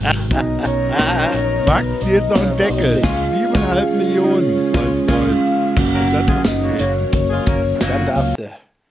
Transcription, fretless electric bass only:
Already playing: G#1
0.31 B1
0.65 B1
0.99 B1
1.33 A#1
1.67 B1
2.01 B1
2.35 B1
2.69 B1
3.03 C#2
3.55 C#2
4.74 C#2
5.09 C#2
5.77 F#1
6.45 F#1
6.79 F#1
7.13 F#1
7.47 F#1
7.81 F#1
8.15 C#2

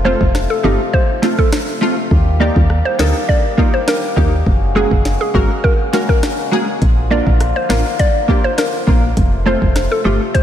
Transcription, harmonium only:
Already playing: C3 F3 A3 F4
2.11 D#3 G3 A#3 G4
4.46 C#3 G#3 F#4
6.82 D3 F3 A#3 F4
9.17 C3 A3

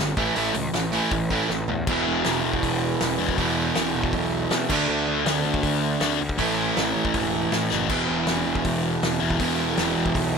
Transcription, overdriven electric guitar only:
Already playing: G2
0.00 D3
0.17 A2 E3 A3
0.36 A2 E3 A3
0.54 A2 E3
0.74 A2 E3
0.92 A2 E3 A3
1.12 A2 E3
1.31 A2 E3 A3
1.49 A2 E3
1.69 A2 E3
1.88 E2 B2 E3
3.38 E2 B2 E3
4.70 D3 A3 D4
6.38 A2 E3 A3
7.90 E2 B2 E3
9.40 E2 B2 E3

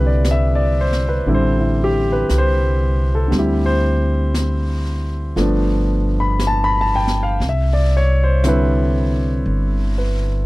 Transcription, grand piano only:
Already playing: D3 G3 C4 E4 G4 B4 E5
0.07 D5
0.31 E5
0.55 D5
0.81 C5
1.09 B4
1.27 D3 G3 C4 E4
1.34 C5
1.60 E4
1.84 G4
2.12 B4
2.38 C5
3.15 A4
3.28 D3 G3
3.35 C4 E4 G4
3.66 C5
5.36 F3 A3 B3 D4
6.20 B5
6.47 A5
6.64 B5
6.81 A5
6.96 G5
7.23 F5
7.49 E5
7.73 D5
7.97 C#5
8.23 C5
8.44 D3 G3 C4 E4
8.48 B4
9.98 B4

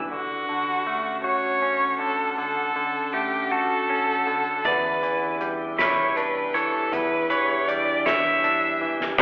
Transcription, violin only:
0.11 F#4
1.25 C#5
2.00 A4
2.38 A4
3.13 G4
3.51 A4
4.66 B4
5.79 C#5
6.16 B4
6.55 A4
6.94 B4
7.30 C#5
7.68 D5
8.06 E5

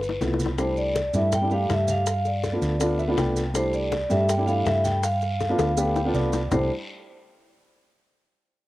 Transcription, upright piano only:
0.21 F3 A3 B3 E4
0.58 G3 A3 D4 E4
1.14 G3 A3 D4 E4
1.41 G3 A3 D4 E4
1.50 G3 A3 D4 G4
2.52 A3 B3 D4 F4
2.80 A3 B3 D4 F4
2.99 E5
3.08 A3 B3 D4 F4 F5
3.17 G5
3.54 G3 A3 D4 E4
4.09 G3 A3 D4 G4
4.37 G3 A3 D4 E4
4.46 G3 A3 D4 E4
5.49 A3 B3 D4 F4
5.77 A3 B3 D4 G4
5.96 G5
6.05 A3 B3 D4 F4
6.15 D5
6.52 G3 A3 D4 E4

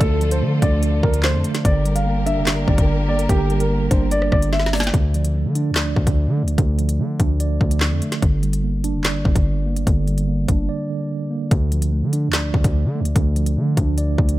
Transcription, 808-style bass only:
0.01 D2
0.42 D3
0.62 D2
1.03 D2
1.34 F2
1.65 G1
2.37 F1
2.52 G1
2.68 G1
2.78 G1
3.29 G1
3.91 G1
4.32 G1
4.94 D2
5.45 D3
5.71 D2
5.96 D2
6.07 D2
6.27 D3
6.43 D2
6.58 D2
6.99 D3
7.20 D2
7.61 D2
7.92 F2
8.22 G1
8.94 F1
9.10 G1
9.25 G1
9.36 G1
9.87 G1
10.48 G1
11.51 D2
12.03 D3
12.28 D2
12.54 D2
12.64 D2
12.85 D3
13.00 D2
13.16 D2
13.57 D3
13.77 D2
14.18 D2

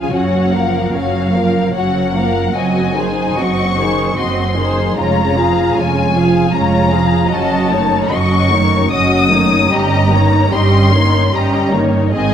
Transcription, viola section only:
Already playing: F3 F4
0.13 F#3 C#4
0.53 F3 A#3
0.93 F#3 C#4
1.33 F3 A#3
1.73 F#3 C#4
2.13 F3 A#3
2.54 F#3 C4
2.95 D#3 D#4
3.38 F#3 C4
3.79 D#3 D#4
4.17 F#3 C4
4.57 D#3 D#4
4.97 G#3 C#4
5.37 F3 F4
5.76 G#3 C#4
6.16 F3 F4
6.54 G#3 C#4
6.93 F3 F4
7.33 F#3 C#4
7.71 D#3 A3
8.12 F#3 C#4
8.51 D#3 A3
8.90 F#3 C#4
9.30 D#3 A3
9.71 G3 C#4
10.11 D#3 A#3
10.52 G3 C#4
10.92 D#3 A#3
11.32 G3 C#4
11.73 D#3 A#3
12.14 D#3 C4

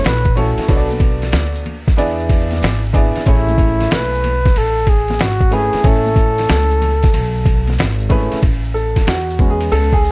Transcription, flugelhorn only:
0.06 B4
0.37 A4
3.28 E4
3.92 B4
4.57 A4
4.89 G#4
5.22 F#4
5.54 G#4
5.87 A4

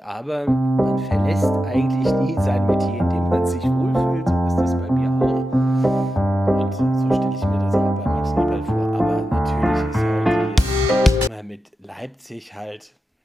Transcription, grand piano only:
0.47 C3
0.78 G3 C4 D#4 G4
1.11 G2
1.42 G3 C4 D#4 A4
1.74 C3
2.05 G3 C4 D#4 A#4
2.37 G2
2.68 G3 C4 D#4 G4
3.00 F2
3.31 A3 C4 F4 A4
3.63 C3
3.94 A3 C4 F4 A4
4.26 F2
4.57 A3 C4 F4 A4
4.89 C3
5.21 A3 C4 F4 G4
5.53 C3
5.84 G3 C4 D#4 G4
6.16 G2
6.47 G3 C4 D#4 G4
6.79 C3
7.10 G3 C4 D#4 G4
7.42 G2
7.73 G3 C4 D#4 G4
8.05 D2
8.37 F3 A3 D4 F4
8.68 A2
8.99 F3 A3 D4 F4
9.31 D2
9.63 F3 A3 D4 F4
9.94 A2
10.25 F3 A3 D4 F4
10.89 G3 C4 D#4 G4

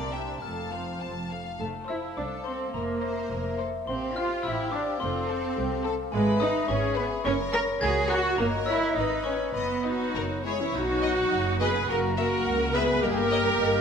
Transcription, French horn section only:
0.14 G3
0.44 F3
1.60 C5 F5
2.74 E5
3.89 C5 F5
5.00 A4
6.14 B4 E5
7.26 A#4 C#5
8.39 C#5 D#5
8.98 B4
9.87 F#3
10.16 A#4 C#5
10.45 G#3
10.61 E3
10.76 F#3
11.59 B3
11.89 A#3
12.18 A#3
12.74 B3
13.02 A#3

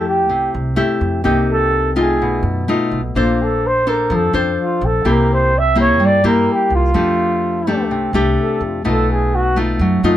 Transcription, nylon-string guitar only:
Already playing: F3 A3 E4 G4
0.29 C3
0.76 A3 E4 G4
1.24 C3 A#3 D#4 G4
1.96 A3 D#4 F4
2.22 B2
2.68 A3 D#4 F4
3.16 A#3 D4 A4 C5
3.87 D4 A4 C5
4.11 F3
4.33 D4 A4 C5
5.05 C3 A#3 E4 G4
5.75 A#3 E4 G4
6.00 G3
6.24 A#3 E4 G4
6.94 F3 A3 D4 G4
7.67 A3 D4 G4
7.91 C3
8.14 A3 D4 G4
8.85 B2 A3 D#4 F4
9.56 A3 D#4 F4
9.81 F#3
10.04 A3 D#4 F4

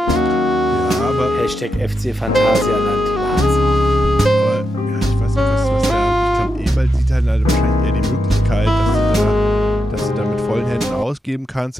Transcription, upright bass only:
0.08 D#2
1.47 muted upright bass stroke
1.73 G#1
3.37 C#2
4.19 G#2
5.02 G#1
6.66 C2
8.04 G2
8.30 G#1
9.96 F1

